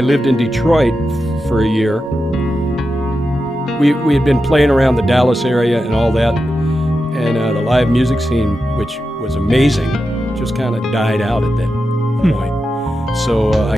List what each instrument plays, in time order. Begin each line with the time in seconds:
Already playing: tine electric piano C#3 G#3 A#3 F4, clean electric guitar C#3 G#3 F4, analog synth pad F4 C#5 A#5
0.10 clean electric guitar A#3
0.55 fingered electric bass A#1
1.00 fingered electric bass D#2
1.44 fingered electric bass C#2, tine electric piano C#4 A#4
1.89 tine electric piano F4 C#5
2.11 fingered electric bass D#2, tine electric piano C4 G#4
2.30 fingered electric bass C#2, clean electric guitar C#3, tine electric piano F#3, analog synth pad G#4 F5 A#5
2.34 tine electric piano A#3
2.38 tine electric piano F4
2.78 fingered electric bass C#2, clean electric guitar C#3
3.46 muted fingered electric bass stroke
3.68 clean electric guitar A#3
4.13 fingered electric bass C2
4.58 fingered electric bass C#2
5.01 fingered electric bass F#2, tine electric piano F#3 G#3
5.05 tine electric piano F4
5.09 tine electric piano A#3
5.92 fingered electric bass C#2, clean electric guitar F4
6.33 fingered electric bass D#2, tine electric piano D#3 A#3, clean electric guitar D#3, analog synth pad G4 D#5 C#6
6.39 tine electric piano C#4 F#4
6.48 tine electric piano G4
7.04 muted fingered electric bass stroke
7.26 clean electric guitar C#4
7.71 fingered electric bass A#1
8.16 fingered electric bass D#2
8.61 fingered electric bass C#2
9.28 fingered electric bass D#2
9.49 fingered electric bass G#1, tine electric piano D#3 A#3 C#4, clean electric guitar F4
9.53 tine electric piano G4
9.73 clean electric guitar G4
9.91 fingered electric bass A#1, tine electric piano A#2 G#3, clean electric guitar A#3, analog synth pad C#4 G#4 C6
9.97 tine electric piano C#4 C5
10.62 muted fingered electric bass stroke
10.84 clean electric guitar G#4
11.29 fingered electric bass A#1
11.74 fingered electric bass A#2
12.19 fingered electric bass A#1, tine electric piano C#5
12.41 tine electric piano F5
12.64 tine electric piano G#5
12.86 fingered electric bass D#2, tine electric piano A#5
13.08 fingered electric bass A#1, clean electric guitar C5
13.31 fingered electric bass C2
13.49 fingered electric bass C#2, tine electric piano C#3 G#3, clean electric guitar C#3, analog synth pad F4 A#5, kick, closed hi-hat
13.55 tine electric piano F4 A#4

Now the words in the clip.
lived in Detroit for a year. We we had been playing around the Dallas area and all that, and uh, the live music scene, which was amazing, just kind of died out at that point. So uh, I